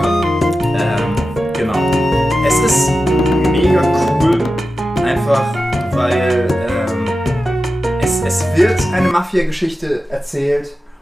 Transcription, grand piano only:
X:1
M:4/4
L:1/8
Q:1/4=158
K:Bbm
V:1 name="Grand piano"
[F,Ff]2 [F,Ff]2 [F,Ff] [A,AB]2 [B,Bd]- | [B,Bd] [G,Gg]2 [B,Bd]2 [G,Gg]2 [G,Gg] | [G,Gg]2 [G,Gg]2 [F,Ff] [=A,=A^c]2 [_A,_AB] | z [A,Aa] [F,Ff] [A,Aa]2 [Fff']2 [Ddd'] |
[G,Gg]2 [B,Bb] [Ddd']2 [B,Bb]2 [Ggg']- | [Ggg'] [B,Bb] [^F,^F^f] [B,Bb]2 [Ff^f']2 [^C^c^c'] |]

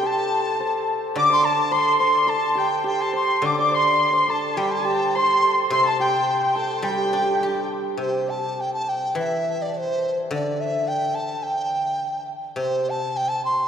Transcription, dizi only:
X:1
M:2/4
L:1/16
Q:1/4=105
K:none
V:1 name="Dizi"
a6 z2 | d' c' a2 c'2 c'2 | a2 g2 g a c'2 | d' d' c'4 a2 |
g a g2 c'3 z | c' a g4 a2 | g6 z2 | c2 a2 g a g2 |
e3 d c3 z | d2 e2 g2 a2 | g6 z2 | c2 a2 g a c'2 |]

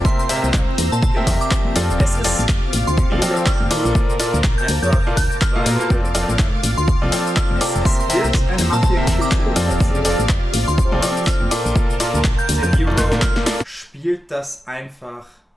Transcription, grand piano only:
X:1
M:4/4
L:1/16
Q:"Swing 16ths" 1/4=123
K:F
V:1 name="Grand piano"
[C,CGBe] z [C,CGBe] z6 [C,CGBe] [C,CGBe]2 [F,CGBe]2 [F,CFAd]2 | [F,CFAd] z [F,CFAd] z6 [F,CFAd] [F,CFAd]2 z2 [B,,B,FAd]2 | [B,,B,FAd] z [B,,B,FAd] z6 [B,,B,FAd] z3 [B,,B,FAf] [B,FAf] [B,FAf] | [F,CFAd] z [F,CFAd] z6 [F,CFAd] [F,CFAd]2 [F,CFAd]2 [C,CFAd]2 |
[C,CGBe] z [C,CGBe] z6 [C,CGBe] [C,CGBe]2 [F,G]2 [F,CFAd]2 | [F,FAd] z [F,CFAd] z6 [F,CFAd] [F,CFAd]2 z2 [B,,B,FAd]2 | [B,,B,FAd] z [B,,B,FAd] z6 [B,,B,FAd] [B,,B,FAd]2 [B,,B,F]2 [B,FAd]2 |]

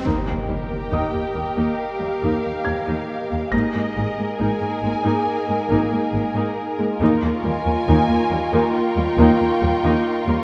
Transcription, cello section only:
X:1
M:4/4
L:1/16
Q:1/4=69
K:Eb
V:1 name="Cello section" clef=bass
E,, E,, E,, E,, E,, E,, E,, E,, z E,, E,, E,, E,, E,, z E,, | A,, A,, A,, A,, A,, A,, A,, A,, z A,, A,, A,, A,, A,, z A,, | E,, E,, E,, E,, E,, E,, E,, E,, z E,, E,, E,, E,, E,, z E,, |]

